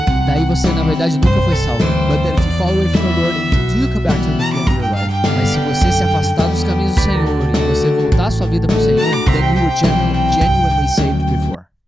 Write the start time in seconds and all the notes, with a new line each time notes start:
Already playing: F#5
0.07 C2 C3, kick, snare
0.36 snare
0.64 E3 G3 C4 E4, snare, hi-hat pedal
0.94 C4 E4, snare
1.22 C2 G2 C5, kick, snare
1.52 A4, snare
1.79 D2 E3 G3 C4 E4 C5, snare, hi-hat pedal
2.09 snare
2.37 E2 D5, kick, snare
2.66 D5, snare
2.94 E3 G3 B3 E4 E5, snare, hi-hat pedal
3.24 snare
3.52 B1 B2, kick, snare
3.81 snare
4.09 E3 G3 B3 E4, snare, hi-hat pedal
4.38 A#5, snare
4.53 D6, snare
4.66 G2 A#5, kick, snare
4.81 G5
4.95 F5, snare
5.09 G5, snare
5.24 D3 G3 B3 G4 F5, snare, hi-hat pedal
5.53 G5, snare
5.81 F#2 D3, kick, snare
6.10 snare
6.25 snare
6.38 E2 D3 G3 B3 G4, snare, hi-hat pedal
6.68 snare
6.97 D2 D3 G4 B4 D5, kick, snare
7.17 F#4
7.23 A4, snare
7.40 snare
7.54 D3 A3 D4 F#4, snare, hi-hat pedal
7.83 snare
7.98 snare
8.12 A1 A2, kick, snare
8.41 snare
8.69 D3 A3 D4 F#4, snare, hi-hat pedal
8.97 D4 F#4 A#5, snare
9.13 D6
9.26 C2 C3 F#4 C5 E5 A#5, kick, snare
9.41 G5
9.46 G4
9.54 G5, snare
9.68 G5
9.83 B1 E3 G3 C4 E4 G5, snare, hi-hat pedal
10.12 G5, snare
10.27 snare
10.41 C2 G2, kick, snare
10.69 snare
10.97 D2 F#2, snare, hi-hat pedal
11.27 snare
11.41 snare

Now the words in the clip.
Daí você na verdade nunca foi salvo. But that if you fall away from the Lord and you do come back to Him at the end of your life, Mas se você se afastar dos caminhos do Senhor e você voltar a sua vida para o Senhor, then you were genu- genuinely saved before.